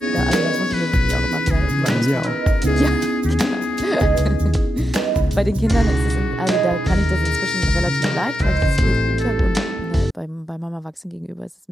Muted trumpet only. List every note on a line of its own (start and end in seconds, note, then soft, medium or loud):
0.00 0.75 C#5 loud
0.74 1.52 B4 loud
1.51 1.91 G#4 medium
1.89 2.29 B4 medium
2.27 2.64 A#4 medium
2.66 3.21 G#4 loud
3.26 4.75 G#4 medium
5.67 5.75 F4 medium
5.73 6.52 F#4 medium
6.50 6.90 G#4 medium
6.88 8.44 A#4 loud
8.43 9.18 C5 loud
9.20 10.11 A4 medium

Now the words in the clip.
Da, also das muss ich mir wirklich auch immer wieder bewusst Bei mir machen. auch. Ja, genau. bei den Kindern ist es, in, also da kann ich das inzwischen relativ leicht, weil ich das gut geübt habe und ne, beim, bei Mama Wachsen gegenüber ist es ein